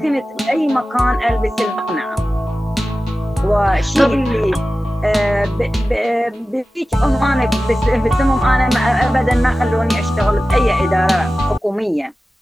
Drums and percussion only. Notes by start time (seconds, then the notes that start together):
0.39 snare, closed hi-hat
0.99 kick, closed hi-hat
1.29 kick
1.58 snare, closed hi-hat
2.17 kick, closed hi-hat
2.77 snare, closed hi-hat
3.37 kick, closed hi-hat
3.66 kick
3.96 snare, closed hi-hat
4.55 closed hi-hat
5.14 snare, closed hi-hat
5.74 kick, snare
6.93 kick, ride
7.52 snare, ride, tambourine
7.82 kick
8.12 kick, ride
8.42 kick
8.71 snare, ride, tambourine
9.31 kick, ride
9.90 snare, ride, tambourine
10.20 kick
10.50 kick, ride
11.09 snare, ride, tambourine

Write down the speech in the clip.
كنت بأي مكان ألبس المقنعه والشيء طب. اللي بذيك عنوان بسمهم أنا ابدا ما خلوني أشتغل بأي إدارة حكومية